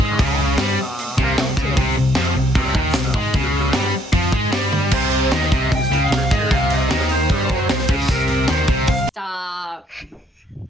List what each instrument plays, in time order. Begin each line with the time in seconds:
0.00 picked electric bass G#2, overdriven electric guitar G#3
0.19 picked electric bass C#2, overdriven electric guitar C#3, kick, open hi-hat
0.57 picked electric bass G2, overdriven electric guitar G3, snare, open hi-hat
0.99 open hi-hat
1.17 picked electric bass C2, overdriven electric guitar C3, kick
1.38 picked electric bass C2, overdriven electric guitar C3, snare, open hi-hat
1.57 picked electric bass C#2, overdriven electric guitar C#3, kick
1.77 picked electric bass C2, overdriven electric guitar C3, kick, open hi-hat
1.97 picked electric bass C2, overdriven electric guitar C3
2.15 picked electric bass F2, overdriven electric guitar F3, snare, open hi-hat
2.36 picked electric bass C2, overdriven electric guitar C3
2.55 picked electric bass C2, overdriven electric guitar C3, kick, open hi-hat
2.74 picked electric bass D#2, overdriven electric guitar D#3, kick
2.93 picked electric bass C2, overdriven electric guitar C3, snare, open hi-hat
3.14 picked electric bass G#2, overdriven electric guitar G#3, kick
3.34 picked electric bass C#2, overdriven electric guitar C#3, kick, open hi-hat
3.73 picked electric bass G2, overdriven electric guitar G3, snare, open hi-hat
4.12 picked electric bass F2, overdriven electric guitar F3, kick, open hi-hat
4.32 picked electric bass G#2, overdriven electric guitar G#3, kick
4.52 picked electric bass G2, overdriven electric guitar G3, snare, open hi-hat
4.73 high tom
4.91 picked electric bass C2, overdriven electric guitar C3, lead electric guitar C5, kick, crash
5.11 open hi-hat
5.31 picked electric bass D#2, overdriven electric guitar D#3, lead electric guitar D#5, snare, open hi-hat
5.43 snare
5.52 picked electric bass C2, overdriven electric guitar C3, kick, open hi-hat
5.71 picked electric bass C2, overdriven electric guitar C3, lead electric guitar G5, kick, open hi-hat
5.90 picked electric bass C#2, overdriven electric guitar C#3, open hi-hat
6.04 lead electric guitar F5
6.10 picked electric bass C2, overdriven electric guitar C3, snare, open hi-hat
6.31 picked electric bass G#2, overdriven electric guitar G#3, lead electric guitar D#5, kick, open hi-hat
6.51 picked electric bass C2, overdriven electric guitar C3, lead electric guitar F5, kick, open hi-hat
6.70 lead electric guitar D#5, open hi-hat
6.90 picked electric bass D#2, overdriven electric guitar D#3, lead electric guitar D#5, snare, open hi-hat
7.01 snare
7.09 lead electric guitar C5, open hi-hat
7.29 picked electric bass G2, overdriven electric guitar G3, kick, open hi-hat
7.49 picked electric bass F#2, overdriven electric guitar F#3, kick, open hi-hat
7.69 picked electric bass C2, overdriven electric guitar C3, snare, open hi-hat
7.79 snare
7.88 picked electric bass C#2, overdriven electric guitar C#3, kick, open hi-hat
8.08 picked electric bass C2, overdriven electric guitar C3, lead electric guitar A#4, kick, open hi-hat
8.28 open hi-hat
8.48 picked electric bass D#2, overdriven electric guitar D#3, lead electric guitar C5, snare, open hi-hat
8.67 picked electric bass C2, overdriven electric guitar C3, kick, open hi-hat
8.87 picked electric bass C2, overdriven electric guitar C3, lead electric guitar F5, kick, open hi-hat